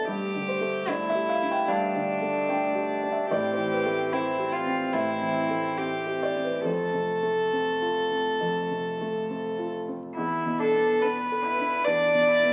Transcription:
0.07 1.65 G2 medium
0.07 3.32 A3 medium
0.07 0.89 G4 medium
0.34 0.78 D3 medium
0.48 0.86 C5 medium
0.60 1.04 A3 medium
0.87 1.31 D4 medium
0.87 1.70 E4 loud
0.87 1.08 D5 medium
1.09 1.28 E5 loud
1.15 1.58 G4 medium
1.29 1.47 F5 medium
1.42 1.84 D4 medium
1.51 1.69 G5 loud
1.68 3.26 G2 medium
1.68 3.30 D4 medium
1.68 2.45 F5 loud
1.95 2.38 D3 medium
2.21 2.65 A3 medium
2.49 2.92 D4 medium
2.49 3.07 G5 medium
2.75 3.19 G4 medium
3.03 3.31 D4 medium
3.12 3.30 E5 medium
3.30 4.90 A2 medium
3.30 6.65 C4 medium
3.30 4.14 G4 medium
3.30 3.50 D5 loud
3.53 3.71 C5 medium
3.57 4.02 E3 medium
3.73 4.11 B4 medium
3.85 4.29 A3 medium
4.12 4.56 C4 medium
4.12 4.54 E4 medium
4.12 4.91 C5 medium
4.39 4.83 G4 medium
4.53 4.95 F4 medium
4.66 5.10 C4 medium
4.93 6.61 A2 medium
4.93 5.79 E4 medium
4.93 6.18 E5 medium
5.21 5.67 E3 medium
5.49 5.95 A3 medium
5.78 6.24 C4 medium
5.78 6.64 G4 medium
6.06 6.53 G4 medium
6.23 6.42 D5 medium
6.35 6.65 C4 medium
6.44 6.64 B4 medium
6.64 8.37 F2 medium
6.64 9.93 A3 medium
6.64 9.70 A4 medium
6.64 9.70 C5 medium
6.93 7.40 C3 medium
7.22 7.70 A3 medium
7.52 7.99 C4 medium
7.81 8.29 F4 medium
8.11 8.59 C4 medium
8.40 10.13 F2 medium
8.70 9.18 C3 medium
9.00 9.47 A3 medium
9.29 9.77 C4 medium
9.58 10.05 F4 medium
9.88 10.17 C4 soft
10.17 11.82 E2 medium
10.17 10.61 E4 medium
10.46 10.91 B2 medium
10.59 11.03 D4 medium
10.59 11.04 A4 medium
10.74 11.19 B3 medium
11.02 11.46 B3 medium
11.02 11.47 D4 medium
11.02 11.87 B4 loud
11.31 11.76 A4 medium
11.44 11.88 E4 medium
11.59 12.03 D4 medium
11.85 12.52 E2 medium
11.85 12.29 D4 medium
11.85 12.52 D5 loud
12.14 12.52 B2 medium
12.28 12.52 E4 medium
12.42 12.52 B3 medium

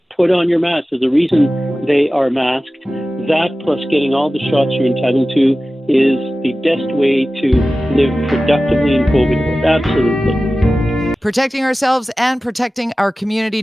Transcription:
1.30 1.69 C3 medium
1.30 1.70 G3 medium
1.30 1.70 C4 medium
1.30 1.70 E4 medium
1.30 1.68 G4 medium
1.69 2.85 C4 soft
1.69 2.86 E4 soft
1.69 2.88 G4 soft
2.85 3.63 G3 medium
2.85 3.64 C4 medium
2.85 3.65 E4 medium
2.85 3.67 G4 medium
3.64 4.42 G3 medium
3.64 4.42 C4 soft
3.64 4.43 E4 medium
3.64 4.45 G4 medium
4.41 5.97 C3 medium
4.41 5.96 G3 medium
4.41 5.97 C4 medium
4.41 5.98 E4 medium
4.46 6.00 G4 medium
5.97 6.73 G3 medium
5.97 6.74 C4 medium
5.97 6.75 E4 medium
5.97 6.76 G4 medium
6.74 7.53 G3 medium
6.74 7.53 C4 medium
6.74 7.53 E4 medium
6.74 7.54 G4 medium
7.52 8.45 D#2 medium
7.52 7.91 D#3 medium
7.52 7.89 G3 medium
7.52 7.63 A#3 medium
7.52 7.91 A#3 medium
7.52 7.92 D#4 medium
7.52 7.92 G4 medium
7.52 kick loud
7.52 crash medium
7.61 7.69 C4 medium
7.67 7.94 A#3 medium
7.91 8.10 G3 medium
7.91 8.11 A#3 medium
7.91 8.32 C4 medium
7.91 8.11 D#4 medium
7.91 8.09 G4 medium
8.10 8.30 A#3 soft
8.10 8.31 D#4 soft
8.10 8.30 G4 soft
8.30 8.69 D#3 medium
8.30 8.66 G3 medium
8.30 8.68 A#3 medium
8.30 9.09 D4 medium
8.30 8.70 G4 medium
8.30 clap loud
8.67 9.01 D#2 medium
8.67 9.26 G3 medium
8.67 9.27 A#3 medium
8.67 9.25 G4 medium
9.07 9.39 D2 medium
9.07 9.86 D#4 loud
9.07 kick loud
9.26 9.84 A#3 soft
9.26 9.84 D#4 soft
9.26 9.84 G4 soft
9.46 9.78 D#2 medium
9.84 10.17 A#1 medium
9.84 10.23 D#3 medium
9.84 10.21 G3 medium
9.84 10.22 A#3 medium
9.84 10.24 D#4 medium
9.84 10.55 G4 loud
9.84 10.24 G4 medium
9.84 clap loud
10.22 10.55 G#1 medium
10.22 10.42 G3 medium
10.22 10.43 A#3 medium
10.22 10.43 D#4 medium
10.22 10.41 G4 medium
10.42 10.62 A#3 soft
10.42 10.63 D#4 soft
10.42 10.62 G4 soft
10.56 10.63 G4 medium
10.62 11.14 A#1 loud
10.62 10.81 A#2 medium
10.62 10.81 D3 medium
10.62 10.82 F3 medium
10.62 10.82 A#3 medium
10.62 10.81 D4 medium
10.62 11.14 F4 loud
10.62 10.80 A#4 medium
10.62 kick loud
10.81 10.99 F3 soft
10.81 11.01 A#3 soft
10.81 11.01 D4 soft
10.81 11.00 A#4 soft
11.00 11.14 F3 medium
11.00 11.14 A#3 medium
11.00 11.14 D4 medium
11.00 11.14 A#4 medium

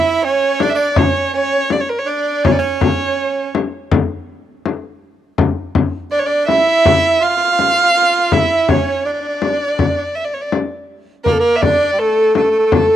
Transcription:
0.00 0.26 E4 medium
0.00 0.24 E5 medium
0.24 0.61 C#4 medium
0.24 0.64 C#5 medium
0.60 0.74 D4 medium
0.60 0.71 D5 medium
0.60 frame drum medium
0.69 0.77 E5 medium
0.75 0.90 D4 medium
0.75 1.01 D5 medium
0.90 0.98 D4 medium
0.96 1.33 C#4 medium
0.96 1.35 C#5 medium
0.96 frame drum medium
1.34 1.68 C#4 medium
1.34 1.74 C#5 medium
1.70 1.82 D5 medium
1.70 frame drum medium
1.80 1.91 C#5 medium
1.89 2.00 A#4 medium
1.99 2.10 C#5 medium
2.06 2.45 D4 medium
2.06 2.48 D5 medium
2.44 2.58 C#4 medium
2.44 2.53 C#5 medium
2.44 frame drum medium
2.52 2.61 D5 medium
2.59 3.50 C#4 medium
2.59 3.55 C#5 medium
2.81 frame drum medium
3.55 frame drum medium
3.92 frame drum medium
4.66 frame drum medium
5.38 frame drum medium
5.75 frame drum medium
6.11 6.25 D4 medium
6.11 6.20 D5 medium
6.19 6.28 C#5 medium
6.26 6.50 D4 medium
6.26 6.47 D5 medium
6.47 7.20 E4 medium
6.47 7.24 E5 loud
6.47 frame drum medium
6.85 frame drum medium
7.21 7.28 F4 medium
7.21 8.34 F5 loud
7.30 7.36 F4 medium
7.36 7.44 F4 medium
7.44 7.51 F4 medium
7.52 7.59 F4 medium
7.59 7.67 F4 medium
7.59 frame drum soft
7.69 7.75 F4 medium
7.75 7.82 F4 soft
7.82 7.89 F4 medium
7.97 8.34 F4 medium
8.32 8.71 E4 medium
8.32 8.71 E5 medium
8.32 frame drum medium
8.69 9.05 C#4 medium
8.69 9.07 C#5 medium
8.69 frame drum medium
9.06 9.12 D4 medium
9.06 10.17 D5 medium
9.14 9.20 D4 soft
9.21 9.28 D4 soft
9.29 9.35 D4 soft
9.36 9.43 D4 soft
9.42 9.50 D4 soft
9.42 frame drum medium
9.52 9.58 D4 soft
9.60 9.66 D4 soft
9.67 9.73 D4 soft
9.74 9.80 D4 soft
9.79 9.88 D4 soft
9.79 frame drum medium
9.88 9.95 D4 soft
9.97 10.03 D4 soft
10.15 10.26 E5 medium
10.24 10.35 D5 medium
10.34 10.43 C#5 medium
10.41 10.51 D5 medium
10.52 frame drum medium
11.24 11.39 A#3 medium
11.24 11.33 A#4 medium
11.24 frame drum medium
11.31 11.41 A4 medium
11.39 11.65 A#3 medium
11.39 11.57 A#4 medium
11.56 11.63 E5 medium
11.62 11.92 D4 medium
11.62 12.00 D5 medium
11.62 frame drum medium
11.93 12.01 G3 soft
11.99 12.35 A3 medium
11.99 12.36 A4 medium
12.35 12.43 A3 medium
12.35 12.96 A4 medium
12.35 frame drum medium
12.43 12.50 A3 soft
12.51 12.58 A3 medium
12.59 12.66 A3 soft
12.66 12.73 A3 medium
12.72 12.81 A3 soft
12.72 frame drum medium
12.82 12.88 A3 soft
12.89 12.96 A3 soft

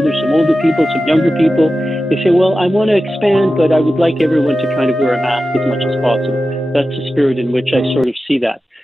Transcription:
0.00 0.10 C#3 medium
0.00 0.11 G#3 medium
0.00 0.11 C4 medium
0.00 0.12 F4 medium
0.00 0.15 D#5 medium
0.06 0.63 D#5 loud
0.61 1.18 F5 loud
1.13 1.37 C#3 medium
1.13 1.37 G#3 medium
1.13 1.38 C4 medium
1.13 1.38 F4 medium
1.13 1.33 C#5 medium
1.13 1.39 D#5 medium
1.31 2.13 C5 medium
1.41 2.30 C#3 medium
1.41 2.31 G#3 medium
1.41 2.31 C4 medium
1.41 2.32 F4 medium
1.41 2.32 D#5 medium
2.80 2.94 C#5 medium
2.95 3.07 D#5 medium
3.08 3.22 F5 medium
3.23 3.34 G#5 medium
3.34 4.23 C3 medium
3.34 4.23 C4 medium
3.34 4.24 F4 medium
3.34 4.24 G4 medium
3.34 4.24 G#4 medium
3.34 4.25 D#5 loud
3.34 3.61 C6 medium
4.19 4.48 C5 medium
4.46 5.03 D#5 loud
5.02 5.58 F5 loud
5.54 5.77 C3 medium
5.54 5.78 C4 medium
5.54 5.78 F4 medium
5.54 5.78 G4 medium
5.54 5.79 G#4 medium
5.54 5.79 C5 medium
5.54 5.73 D#5 medium
5.72 6.54 C5 medium
5.81 6.71 C3 medium
5.81 6.71 C4 medium
5.81 6.72 F4 medium
5.81 6.72 G4 medium
5.81 6.72 G#4 medium
5.81 6.73 D#5 medium
7.74 7.97 C3 medium
7.74 7.98 C4 medium
7.74 7.98 F4 medium
7.74 7.98 G4 medium
7.74 7.99 G#4 medium
7.74 7.99 D#5 loud

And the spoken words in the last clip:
There's some older people, some younger people. They say, well, I want to expand, but I would like everyone to kind of wear a mask as much as possible. That's the spirit in which I sort of see that.